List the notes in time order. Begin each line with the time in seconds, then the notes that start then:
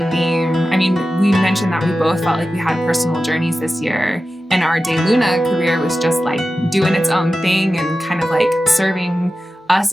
Already playing: E3 C#5 E5 F#5
0.11 B3
0.54 E4
0.96 F#4
1.32 A2 A5 C#6
1.37 B5
1.81 E3
2.22 A3
2.69 B3
3.14 E4
4.51 F#5
4.84 B5 C#6
4.90 F#5 A5
4.97 E3 E5
5.22 B3
5.45 E4
5.67 F#4
5.89 B4
6.38 F#5
6.82 E3 E5
7.33 E5
7.78 C#5
8.21 B4
8.66 A4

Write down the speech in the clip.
mm. theme? I mean, we mentioned that we both felt like we had personal journeys this year, and our De Luna career was just like doing its own thing and kind of like serving us